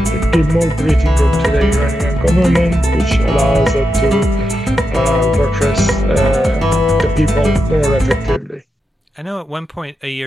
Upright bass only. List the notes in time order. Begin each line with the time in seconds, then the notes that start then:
Already playing: A1
0.22 A1
0.50 A1
0.89 C2
1.33 C2
1.72 C2
2.16 C2
2.44 C2
2.72 C2
3.11 A1
3.55 A1
3.95 A1
4.39 A1
4.67 A1
4.94 A1
5.33 G1
5.78 G1
6.17 G1
6.61 G1
6.89 G1
7.16 G1
7.56 A1
8.00 A1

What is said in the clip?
more breathing room to the Iranian government, which allows it to um, repress uh, the people more effectively.